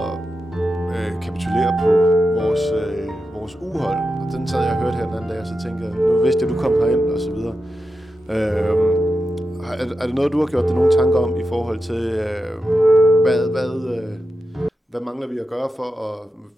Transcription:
Already playing: E2 G3 A#3 C4 A#4 E5 G5 A#5
0.52 F2 A5
1.15 F3
1.45 G5
1.77 C4 A4 F5
2.39 D2 D5
3.08 A#3 A#4 A#5
3.71 C2 E3
3.76 C4 A#4 G5
4.48 F2 G5
5.21 F3 F5
5.92 C4 A4
6.44 D2
6.49 F3
6.54 D4
6.60 A4
8.47 F2
8.52 F3
8.58 D4
8.63 A4
10.55 F2
10.61 F3
10.65 C4
10.70 A4
12.62 A2
12.67 F3
12.71 C4
12.77 A4
14.54 D2
14.59 F3
14.65 D4

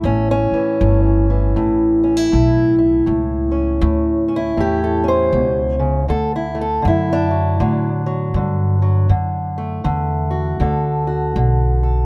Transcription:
Already playing: C#4
0.03 A1 A2 C#4
0.31 C#4
0.51 E3, muted upright bass stroke
0.81 G1 A2
1.30 E3
1.56 A1 A2
2.04 C#4
2.17 E4
2.32 B1 A2
2.78 E4
3.06 C#2 A2
3.52 C#4
3.81 D2 A2
4.28 C#4
4.36 E4
4.57 E2 A2 G4
4.84 A4
5.04 C#4
5.08 C5
5.33 C#2 B2
5.79 C#3
6.08 D2 D3 A4
6.36 E4
6.55 A3
6.61 A4
6.82 F#2 D3
6.88 E4
7.13 D4
7.30 F#3
7.60 A2 D3 F#3
8.06 F#3
8.34 G2 D3
8.82 F#3
9.09 F#2 D3
9.58 A3
9.84 E2 D3
10.31 F#4
10.60 D2 D3 A4
11.07 F#4
11.36 B1 D3
11.83 A4

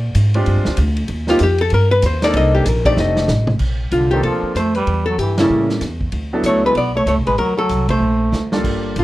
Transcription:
Already playing: A#2 D5
0.15 G#2, hi-hat pedal, ride
0.34 G#3 C4 D4 F4 G4, ride
0.46 G2, ride
0.57 F2
0.65 D2, snare
0.77 D2, hi-hat pedal, ride
0.97 ride
1.08 D#2, ride
1.27 A#3 C4 D#4 F4 G4, snare
1.39 F2, hi-hat pedal, ride
1.43 G4
1.58 A4, ride
1.70 G2 A#4, ride
1.91 B4
2.02 D#2 C5, hi-hat pedal, ride
2.22 A#3 C4 D4 D#4 A4 D5, snare, ride
2.34 C2 D#5, ride
2.55 G4
2.66 A#1 A#4, hi-hat pedal, ride
2.85 A3 C4 D4 D#4 G4 D5, kick, ride
2.97 F1 D#5, snare
3.16 snare
3.28 A1, snare, hi-hat pedal
3.47 mid tom
3.59 A#1, kick, crash
3.91 C2 D3 F4, hi-hat pedal, ride
4.11 D#3 A#3 C4 D4 F4 G4 A4, ride
4.23 D2 F3 A4, ride
4.43 muted upright bass stroke
4.55 F2 A3 C5, hi-hat pedal, ride
4.75 G3 B4, ride
4.87 E2, ride
5.06 F#3 A4
5.18 G2 E3 G4, hi-hat pedal, ride
5.38 C#3 G3 A#3 C#4 E4 A4, snare, ride
5.50 A2
5.69 snare
5.81 E2, snare, hi-hat pedal, ride
6.01 kick
6.12 D2, ride
6.33 F#3 B3 D4 E4 A4
6.43 C#2 A3 C#5, hi-hat pedal, ride
6.65 G#3 B4
6.75 B1 B3 D5, ride
6.96 A3 C#5
7.06 C#2 A3 C#5, hi-hat pedal, ride
7.17 B1
7.26 A1 G#3 B4, ride
7.38 D2 F#3 A#4, ride
7.57 F#3 A4
7.69 C2, hi-hat pedal, ride
7.89 A3 C5, kick, ride
8.00 A#1
8.32 D2, snare, hi-hat pedal
8.52 G3 A#3 D4 F4 A4, snare
8.64 G1, kick, crash
8.96 A1 D3 F4, hi-hat pedal, ride

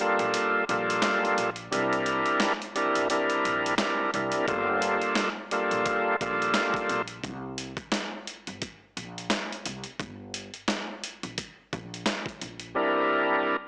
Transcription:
0.00 G2 G3 A#3 F4 A4
0.19 A#1, closed hi-hat
0.34 closed hi-hat
0.69 A#1 G2 G3 A#3 F4 A4, closed hi-hat
0.90 closed hi-hat
1.02 snare, closed hi-hat
1.25 closed hi-hat
1.38 A#1, closed hi-hat
1.56 closed hi-hat
1.71 C2 C3 G3 D4 E4 A#4, closed hi-hat
1.93 closed hi-hat
2.06 closed hi-hat
2.26 closed hi-hat
2.40 snare, closed hi-hat
2.62 closed hi-hat
2.75 C3 G3 D4 E4 A#4, closed hi-hat
2.95 G1, closed hi-hat
3.10 C3 G3 D4 E4 A#4, closed hi-hat
3.30 closed hi-hat
3.45 A#1, closed hi-hat
3.66 closed hi-hat
3.77 C3 G3 D4 E4 A#4, snare, closed hi-hat
4.14 C2 C3 G3 D4 E4 A#4, closed hi-hat
4.32 closed hi-hat
4.47 G1 G2 G3 A#3 F4 A4, kick, closed hi-hat
4.82 closed hi-hat
5.02 closed hi-hat
5.15 snare, closed hi-hat
5.51 G2 G3 A#3 F4 A4, closed hi-hat
5.71 A#1, closed hi-hat
5.86 kick, closed hi-hat
6.21 A#1 G2 G3 A#3 F4 A4, kick, closed hi-hat
6.42 closed hi-hat
6.54 snare, closed hi-hat
6.74 kick, closed hi-hat
6.89 A#1, closed hi-hat
7.08 closed hi-hat
7.24 C2, kick, closed hi-hat
7.58 closed hi-hat
7.77 kick, closed hi-hat
7.92 snare, closed hi-hat
8.27 closed hi-hat
8.47 G1, closed hi-hat
8.62 kick, closed hi-hat
8.97 A#1, closed hi-hat
9.18 closed hi-hat
9.30 snare, closed hi-hat
9.52 closed hi-hat
9.66 C2, closed hi-hat
9.84 closed hi-hat
10.00 G1, kick, closed hi-hat
10.34 closed hi-hat
10.54 closed hi-hat
10.68 snare, closed hi-hat
11.04 closed hi-hat
11.23 A#1, closed hi-hat
11.38 kick, closed hi-hat
11.73 A#1, kick, closed hi-hat
11.94 closed hi-hat
12.06 snare, closed hi-hat
12.26 kick, closed hi-hat
12.41 A#1, closed hi-hat
12.60 closed hi-hat
12.75 C3 G3 D4 E4 A#4

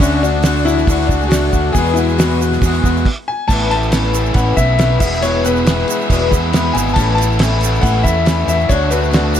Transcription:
Already playing: C#4 F#4
0.00 D2 D3 A3 D4 F#4 D5 A5, kick, open hi-hat, shaker
0.22 A3 D4 F#4, shaker
0.43 D3 A3 D4 F#4, snare, open hi-hat, shaker
0.58 shaker
0.65 A3 D4 E4 F#4, shaker
0.78 snare, shaker
0.87 D2 D3 A3 D4 F#4, kick, open hi-hat, shaker
1.07 C#2 D4 F#4, kick, shaker
1.12 A3 D4
1.21 G#4, shaker
1.28 D3 F#4, snare, open hi-hat
1.32 A3 D4 F#4, shaker
1.52 D2 A3 D4 F#4, kick, shaker
1.72 E2 G#4 E5 G#5, kick, open hi-hat, shaker
1.76 B2 E3 G#3 B3 F#4 G#4
1.87 shaker
1.94 E4 F#4, shaker
1.98 E3 G#3 B3
2.08 G#4, shaker
2.18 E2 B2 E3 G#3 B3 F#4, snare, open hi-hat, shaker
2.32 shaker
2.41 E3 G#3 B3 F#4, shaker
2.52 snare, shaker
2.62 E2 B2 E3 G#3 B3 G#4, kick, open hi-hat, shaker
2.67 F#4
2.74 shaker
2.84 E2 E3 G#3 B3 F#4, kick, shaker
2.97 shaker
3.05 kick, crash
3.28 G#5
3.48 A1 A2 E3 A3 A4 C#5 A5 B5, kick, crash, shaker
3.52 B3 C#4 E4
3.70 A3 C#4 E4 A5, crash
3.75 B3
3.83 shaker
3.92 E3 A3 B3 C#4, snare, crash, shaker
3.96 E4
4.03 snare
4.14 B3 C#4 E4, crash, shaker
4.26 shaker
4.34 A1 A2 E3 B3 C#4 E4 F#5, kick, crash, shaker
4.55 B1 C#4 E4 E5, kick, crash, shaker
4.59 A3 B3
4.78 A2 E3 A3 B3 C#4 E4, snare, crash, shaker
5.00 E1 E2 B2 G#3 B3 E4 G#4 E5, kick, crash, shaker
5.04 E3
5.14 shaker
5.21 E2 B2 E3 G#3 B3 E4 C#5, crash, shaker
5.43 E3 G#3 B3 E4 B4, crash, shaker
5.56 shaker
5.66 E3 G#3 B3 E4, snare, crash, shaker
5.79 snare
5.88 G#3 B3 E4, crash, shaker
5.92 E3
6.01 shaker
6.10 E1 E2 B2 E3 G#3 B3 E4, kick, crash, shaker
6.31 E2 E3 G#3 B3 E4, kick, crash, shaker
6.53 E2 B2 E3 G#3 B3 E4, snare, crash, shaker
6.73 G#1 G#3 B3 E4 G#5, crash
6.78 E3, shaker
6.89 shaker
6.94 A1 A2 E3 B3 A4 A5, kick, crash
6.98 A3 C#4 E4 C#5, shaker
7.15 E4 A5, crash
7.20 A3 B3 C#4, shaker
7.32 shaker
7.39 E3 A3 B3 C#4 E4, snare, crash, shaker
7.61 C#4 E4, crash, shaker
7.65 B3
7.75 shaker
7.81 A1 A2 E3 B3 C#4 E4 F#5, kick, crash
7.86 shaker
8.03 E2 B3 C#4 E4 E5, kick, crash, shaker
8.07 A3
8.25 A2 E3 A3 B3 C#4 E4, snare, crash, shaker
8.47 E2 A3 C#4 E4 E5, crash, shaker
8.52 B3
8.61 shaker
8.69 D2 D3 A3 D4 F#4 C#5 D5 A5, kick, crash, shaker
8.90 D4 F#4 B4, crash, shaker
8.94 A3
9.04 shaker
9.11 D3 A3 D4 F#4, snare, crash, shaker
9.33 D4 F#4, crash, shaker

